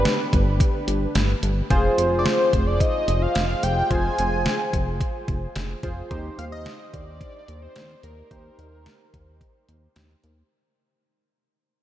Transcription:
Already playing: synth keys D4 G4 B4, analog synth lead B4
0.05 snare, closed hi-hat
0.33 analog synth bass G1, kick, closed hi-hat
0.60 kick, closed hi-hat
0.88 analog synth bass G1, closed hi-hat
1.15 analog synth bass G1, snare, closed hi-hat
1.43 analog synth bass G1, closed hi-hat
1.70 analog synth bass F1, synth keys F4 G#4 C5, kick, closed hi-hat
1.98 analog synth bass F1, closed hi-hat
2.19 analog synth lead D5
2.26 analog synth lead C5, snare, closed hi-hat
2.53 analog synth bass F1, kick, closed hi-hat
2.67 analog synth lead D5
2.80 analog synth lead D#5, kick, closed hi-hat
3.08 analog synth bass F1, closed hi-hat
3.22 analog synth lead F5
3.35 analog synth bass F1, snare, closed hi-hat
3.63 analog synth bass F1, analog synth lead G5, closed hi-hat
3.91 analog synth bass F1, synth keys F4 G#4 C5, analog synth lead G#5, kick, closed hi-hat
4.18 analog synth bass F1, closed hi-hat
4.46 snare, closed hi-hat
4.73 analog synth bass F1, kick, closed hi-hat
5.01 kick, closed hi-hat
5.28 analog synth bass F1, kick, closed hi-hat
5.56 analog synth bass F1, snare, closed hi-hat
5.83 analog synth bass F1, synth keys F4 G#4 C5, kick, closed hi-hat
6.11 analog synth bass D#2, synth keys D#4 G4 C5, kick, closed hi-hat
6.38 analog synth bass D#2, analog synth lead F5, closed hi-hat
6.52 analog synth lead D#5
6.66 snare, closed hi-hat
6.87 analog synth lead D#5
6.93 analog synth bass D#2, analog synth lead D5, kick, closed hi-hat
7.21 kick, closed hi-hat
7.48 analog synth bass D#2, closed hi-hat
7.62 analog synth lead C5
7.76 analog synth bass D#2, snare, closed hi-hat
8.03 analog synth bass D#2, analog synth lead A#4, closed hi-hat
8.31 analog synth bass D#2, synth keys D#4 G4 C5, kick, closed hi-hat
8.59 analog synth bass D#2, closed hi-hat
8.86 snare, closed hi-hat
9.14 analog synth bass D#2, kick, closed hi-hat
9.41 kick, closed hi-hat
9.69 analog synth bass D#2, closed hi-hat
9.96 analog synth bass D#2, snare, closed hi-hat
10.24 analog synth bass D#2, closed hi-hat

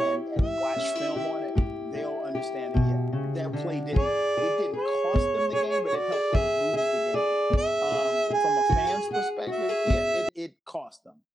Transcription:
Already playing: steel-string acoustic guitar E4
0.00 steel-string acoustic guitar G4, harmonica C#5
0.36 steel-string acoustic guitar E3, harmonica E5, kick
0.76 steel-string acoustic guitar C#4
0.95 steel-string acoustic guitar E4
1.16 steel-string acoustic guitar G4
1.55 steel-string acoustic guitar A2 G4, kick
1.95 steel-string acoustic guitar E4
2.35 steel-string acoustic guitar G4
2.74 steel-string acoustic guitar B2, kick
3.13 steel-string acoustic guitar C#3
3.53 steel-string acoustic guitar D3
3.93 steel-string acoustic guitar E3 G#4, kick
3.97 harmonica D5
4.37 steel-string acoustic guitar G#4
4.73 steel-string acoustic guitar G#4, harmonica C#5
5.13 steel-string acoustic guitar B3, kick
5.53 steel-string acoustic guitar G#4
5.93 steel-string acoustic guitar F#4, harmonica D5
6.12 steel-string acoustic guitar G#4
6.32 steel-string acoustic guitar E3 G#4, harmonica E5, kick
6.73 steel-string acoustic guitar G#4, harmonica E5
7.14 steel-string acoustic guitar G#4, harmonica D5
7.50 steel-string acoustic guitar B3, kick
7.57 harmonica E5
7.92 steel-string acoustic guitar G#4
8.30 steel-string acoustic guitar G#4, harmonica G#5
8.69 steel-string acoustic guitar E3 F#4, kick
8.87 steel-string acoustic guitar G#4
9.11 steel-string acoustic guitar G#4, harmonica F#5
9.47 steel-string acoustic guitar F#4
9.52 harmonica E5
9.69 steel-string acoustic guitar G#4
9.87 steel-string acoustic guitar B3, kick

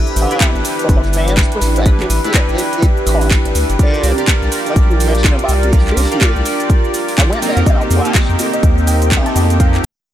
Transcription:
Already playing: analog polysynth D4 E4 G4 B4, analog synth pad D4 E4 G4 B4
0.07 cabasa
0.16 analog synth bass A1, open hi-hat, cabasa
0.30 analog polysynth D4 E4 G4 B4, closed hi-hat, cabasa
0.41 kick, clap, closed hi-hat, cabasa
0.55 analog synth bass A1, cabasa
0.65 open hi-hat, cabasa
0.79 closed hi-hat, cabasa
0.89 analog synth bass G1, kick, closed hi-hat, cabasa
1.04 cabasa
1.13 open hi-hat, cabasa
1.28 closed hi-hat, cabasa
1.37 kick, clap, cabasa
1.52 closed hi-hat, cabasa
1.62 analog synth bass A1, open hi-hat, cabasa
1.76 closed hi-hat, cabasa
1.85 analog polysynth D4 E4 G4 B4, kick, closed hi-hat, cabasa
2.00 clap, cabasa
2.10 analog synth bass A1, open hi-hat, cabasa
2.24 analog polysynth D4 E4 G4 B4, closed hi-hat, cabasa
2.34 kick, clap, closed hi-hat, cabasa
2.49 analog synth bass A1, cabasa
2.58 open hi-hat, cabasa
2.73 closed hi-hat, cabasa
2.82 kick, closed hi-hat, cabasa
2.97 cabasa
3.07 analog synth bass A1, open hi-hat, cabasa
3.21 open hi-hat, cabasa
3.31 kick, clap, cabasa
3.45 analog synth bass A1, closed hi-hat, cabasa
3.55 analog synth bass D2, open hi-hat, cabasa
3.70 analog synth bass G1, closed hi-hat, cabasa
3.79 analog synth pad D4 F4 A#4, analog polysynth F4 G4 A#4 D5, kick, closed hi-hat, cabasa
3.94 cabasa
4.03 analog synth bass C2, open hi-hat, cabasa
4.17 analog polysynth F4 G4 A#4 D5, closed hi-hat, cabasa
4.28 kick, clap, closed hi-hat, cabasa
4.42 analog synth bass C2, cabasa
4.52 open hi-hat, cabasa
4.66 closed hi-hat, cabasa
4.76 analog synth bass A#1, kick, closed hi-hat, cabasa
4.91 cabasa
5.00 open hi-hat, cabasa
5.15 closed hi-hat, cabasa
5.24 kick, clap, cabasa
5.39 closed hi-hat, cabasa
5.49 analog synth bass C2, open hi-hat, cabasa
5.63 closed hi-hat, cabasa
5.73 analog polysynth F4 G4 A#4 D5, kick, closed hi-hat, cabasa
5.87 clap, cabasa
5.97 analog synth bass C2, open hi-hat, cabasa
6.11 analog polysynth F4 G4 A#4 D5, closed hi-hat, cabasa
6.21 kick, clap, closed hi-hat, cabasa
6.36 analog synth bass C2, cabasa
6.45 open hi-hat, cabasa
6.60 closed hi-hat, cabasa
6.70 kick, closed hi-hat, cabasa
6.84 cabasa
6.94 open hi-hat, cabasa
7.08 open hi-hat, cabasa
7.18 kick, clap, cabasa
7.33 closed hi-hat, cabasa
7.42 analog polysynth A#3 C4 D#4 A#4, analog synth pad C4 D#4, open hi-hat, cabasa
7.57 analog synth bass F2, closed hi-hat, cabasa
7.66 analog polysynth A#3 C4 D#4 G4, synth pluck D#5, string machine G5, kick, closed hi-hat, cabasa
7.81 cabasa
7.91 analog synth bass F2, open hi-hat, cabasa
8.05 analog polysynth A#3 C4 D#4 G4, closed hi-hat, cabasa
8.15 kick, clap, closed hi-hat, cabasa
8.29 analog synth bass F2, cabasa
8.39 open hi-hat, cabasa
8.53 synth pluck D#5, closed hi-hat, cabasa
8.63 analog synth bass D#2, kick, closed hi-hat, cabasa
8.78 cabasa
8.87 synth pluck G5, open hi-hat, cabasa
9.02 closed hi-hat, cabasa
9.12 kick, clap, cabasa
9.26 synth pluck A5, closed hi-hat, cabasa
9.36 analog synth bass F2, analog synth pad F4, open hi-hat, cabasa
9.50 closed hi-hat, cabasa
9.60 analog polysynth A#3 C4 D#4 G4, synth pluck F5, kick, closed hi-hat, cabasa
9.74 clap, cabasa

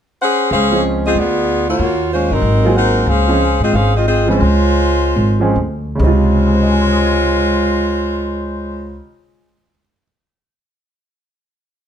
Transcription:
0.21 saxophone section C#4 G#4 C5 F#5
0.51 upright bass C#2, saxophone section C#4 G#4 C5 F5
0.71 grand piano F3 G#3 C4 C#4 G#4
1.06 saxophone section C4 F4 G#4 D#5
1.15 upright bass D2, saxophone section B3 F4 G#4 D5
1.69 saxophone section A#3 F4 F#4 C#5
1.79 upright bass D#2
2.13 saxophone section G#3 C#4 F4 C5
2.30 upright bass G1, saxophone section F#3 C4 D#4 A#4
2.42 upright bass G#1
2.64 grand piano F#3 A#3 C4 F4 G#4
2.76 saxophone section D#4 A#4 C5 F#5
3.06 upright bass C#2, saxophone section C#4 G#4 C5 F5
3.28 grand piano F3 G#3 C4 C#4 G#4
3.60 upright bass G#2, saxophone section C4 F4 G#4 D#5
3.73 upright bass G#1, saxophone section C#4 G#4 C5 F5
3.96 saxophone section C4 F4 G#4 D#5
4.08 saxophone section C4 F4 G#4 D#5
4.27 grand piano F3 G#3 C4 C#4 G#4, saxophone section G#3 C5
4.31 saxophone section F4 C#5
4.41 upright bass C#2
5.16 upright bass G#1
5.40 grand piano F3 G#3 C4 C#4 G#4
5.56 upright bass D2
5.95 grand piano C#3 G#3
5.99 upright bass C#2, grand piano C3, saxophone section G#3 F4 C5 C#5
6.04 grand piano D#4 F4
6.47 grand piano G#4
6.54 grand piano C5
6.63 grand piano D#5
6.72 grand piano G#5
6.82 grand piano C6
6.93 grand piano D#6
7.05 grand piano G#6

